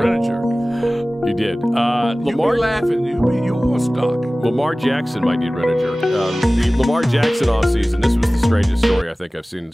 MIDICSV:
0, 0, Header, 1, 7, 480
1, 0, Start_track
1, 0, Tempo, 400000
1, 36, Time_signature, 4, 2, 24, 8
1, 10820, End_track
2, 0, Start_track
2, 0, Title_t, "Grand piano"
2, 0, Program_c, 0, 0
2, 0, Control_c, 0, 64, 127
2, 0, Note_on_c, 0, 58, 69
2, 20, Note_on_c, 0, 70, 70
2, 47, Note_on_c, 0, 73, 67
2, 54, Control_c, 0, 64, 0
2, 73, Note_on_c, 0, 77, 82
2, 232, Control_c, 0, 64, 127
2, 3807, Note_off_c, 0, 58, 0
2, 3820, Note_off_c, 0, 70, 0
2, 3833, Note_off_c, 0, 73, 0
2, 3835, Note_on_c, 0, 47, 78
2, 3847, Note_off_c, 0, 77, 0
2, 3861, Note_on_c, 0, 54, 67
2, 3888, Note_on_c, 0, 63, 69
2, 3894, Control_c, 0, 64, 0
2, 3915, Note_on_c, 0, 71, 78
2, 4112, Control_c, 0, 64, 127
2, 7648, Note_off_c, 0, 47, 0
2, 7661, Note_off_c, 0, 54, 0
2, 7674, Note_off_c, 0, 63, 0
2, 7687, Note_off_c, 0, 71, 0
2, 7733, Control_c, 0, 64, 0
2, 10820, End_track
3, 0, Start_track
3, 0, Title_t, "Synth pluck"
3, 0, Program_c, 1, 84
3, 39, Note_on_c, 1, 58, 89
3, 503, Note_off_c, 1, 58, 0
3, 518, Note_on_c, 1, 58, 76
3, 996, Note_on_c, 1, 70, 80
3, 1473, Note_on_c, 1, 65, 99
3, 1946, Note_off_c, 1, 58, 0
3, 1960, Note_on_c, 1, 58, 88
3, 2420, Note_off_c, 1, 58, 0
3, 2434, Note_on_c, 1, 58, 70
3, 2903, Note_off_c, 1, 70, 0
3, 2918, Note_on_c, 1, 70, 81
3, 3376, Note_off_c, 1, 65, 0
3, 3390, Note_on_c, 1, 65, 97
3, 3873, Note_off_c, 1, 65, 0
3, 3875, Note_off_c, 1, 58, 0
3, 3877, Note_off_c, 1, 70, 0
3, 3877, Note_on_c, 1, 59, 84
3, 4337, Note_off_c, 1, 59, 0
3, 4351, Note_on_c, 1, 59, 77
3, 4830, Note_on_c, 1, 71, 83
3, 5319, Note_on_c, 1, 66, 95
3, 5782, Note_off_c, 1, 59, 0
3, 5796, Note_on_c, 1, 59, 87
3, 6258, Note_off_c, 1, 59, 0
3, 6273, Note_on_c, 1, 59, 75
3, 6745, Note_off_c, 1, 71, 0
3, 6759, Note_on_c, 1, 71, 80
3, 7222, Note_off_c, 1, 66, 0
3, 7237, Note_on_c, 1, 66, 96
3, 7715, Note_off_c, 1, 59, 0
3, 7716, Note_off_c, 1, 66, 0
3, 7717, Note_on_c, 1, 58, 91
3, 7718, Note_off_c, 1, 71, 0
3, 8183, Note_off_c, 1, 58, 0
3, 8197, Note_on_c, 1, 58, 77
3, 8675, Note_on_c, 1, 70, 85
3, 9153, Note_on_c, 1, 65, 101
3, 9626, Note_off_c, 1, 58, 0
3, 9640, Note_on_c, 1, 58, 87
3, 10101, Note_off_c, 1, 58, 0
3, 10115, Note_on_c, 1, 58, 70
3, 10583, Note_off_c, 1, 70, 0
3, 10597, Note_on_c, 1, 70, 81
3, 10820, Note_off_c, 1, 58, 0
3, 10820, Note_off_c, 1, 65, 0
3, 10820, Note_off_c, 1, 70, 0
3, 10820, End_track
4, 0, Start_track
4, 0, Title_t, "Pipe organ"
4, 0, Program_c, 2, 19
4, 37, Note_on_c, 2, 49, 66
4, 37, Note_on_c, 2, 58, 62
4, 37, Note_on_c, 2, 65, 70
4, 3838, Note_off_c, 2, 49, 0
4, 3838, Note_off_c, 2, 58, 0
4, 3838, Note_off_c, 2, 65, 0
4, 3875, Note_on_c, 2, 51, 66
4, 3875, Note_on_c, 2, 59, 63
4, 3875, Note_on_c, 2, 66, 75
4, 7677, Note_off_c, 2, 51, 0
4, 7677, Note_off_c, 2, 59, 0
4, 7677, Note_off_c, 2, 66, 0
4, 10820, End_track
5, 0, Start_track
5, 0, Title_t, "808-style bass"
5, 0, Program_c, 3, 38
5, 7717, Note_on_c, 3, 34, 113
5, 7947, Note_off_c, 3, 34, 0
5, 7957, Note_on_c, 3, 34, 106
5, 8187, Note_off_c, 3, 34, 0
5, 8437, Note_on_c, 3, 46, 103
5, 8667, Note_off_c, 3, 46, 0
5, 8916, Note_on_c, 3, 34, 103
5, 9147, Note_off_c, 3, 34, 0
5, 9157, Note_on_c, 3, 34, 104
5, 9617, Note_off_c, 3, 34, 0
5, 9636, Note_on_c, 3, 34, 114
5, 9866, Note_off_c, 3, 34, 0
5, 9876, Note_on_c, 3, 34, 106
5, 10107, Note_off_c, 3, 34, 0
5, 10116, Note_on_c, 3, 41, 108
5, 10347, Note_off_c, 3, 41, 0
5, 10356, Note_on_c, 3, 34, 105
5, 10817, Note_off_c, 3, 34, 0
5, 10820, End_track
6, 0, Start_track
6, 0, Title_t, "Reverse cymbal"
6, 0, Program_c, 4, 119
6, 6756, Note_on_c, 4, 60, 83
6, 7716, Note_off_c, 4, 60, 0
6, 10820, End_track
7, 0, Start_track
7, 0, Title_t, "Drums"
7, 7717, Note_on_c, 9, 42, 81
7, 7717, Note_on_c, 9, 49, 91
7, 7837, Note_off_c, 9, 42, 0
7, 7837, Note_off_c, 9, 49, 0
7, 7953, Note_on_c, 9, 42, 93
7, 8073, Note_off_c, 9, 42, 0
7, 8202, Note_on_c, 9, 42, 87
7, 8322, Note_off_c, 9, 42, 0
7, 8436, Note_on_c, 9, 42, 72
7, 8556, Note_off_c, 9, 42, 0
7, 8676, Note_on_c, 9, 42, 84
7, 8677, Note_on_c, 9, 38, 123
7, 8796, Note_off_c, 9, 42, 0
7, 8797, Note_off_c, 9, 38, 0
7, 8920, Note_on_c, 9, 42, 76
7, 9040, Note_off_c, 9, 42, 0
7, 9150, Note_on_c, 9, 42, 92
7, 9270, Note_off_c, 9, 42, 0
7, 9397, Note_on_c, 9, 42, 79
7, 9517, Note_off_c, 9, 42, 0
7, 9637, Note_on_c, 9, 42, 78
7, 9757, Note_off_c, 9, 42, 0
7, 9873, Note_on_c, 9, 42, 97
7, 9877, Note_on_c, 9, 37, 68
7, 9993, Note_off_c, 9, 42, 0
7, 9997, Note_off_c, 9, 37, 0
7, 10121, Note_on_c, 9, 42, 88
7, 10241, Note_off_c, 9, 42, 0
7, 10356, Note_on_c, 9, 42, 75
7, 10476, Note_off_c, 9, 42, 0
7, 10595, Note_on_c, 9, 42, 84
7, 10596, Note_on_c, 9, 38, 127
7, 10715, Note_off_c, 9, 42, 0
7, 10716, Note_off_c, 9, 38, 0
7, 10820, End_track
0, 0, End_of_file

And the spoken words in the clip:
Rent a Jerk. You did. Uh, You Lamar be laughing. You be you on stock. Lamar Jackson might need rent a jerk. Um, the Lamar Jackson offseason, this was the strangest story I think I've seen in